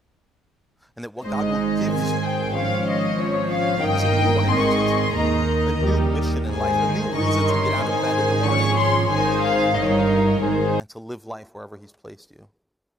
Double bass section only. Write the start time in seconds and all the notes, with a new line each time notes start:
1.25 G#1
2.54 G#1
3.82 G1
4.50 G#1
5.16 D#2
5.83 D#2
6.50 G#1
7.16 G1
7.81 G#1
9.11 G#1
9.77 G1
10.43 G#1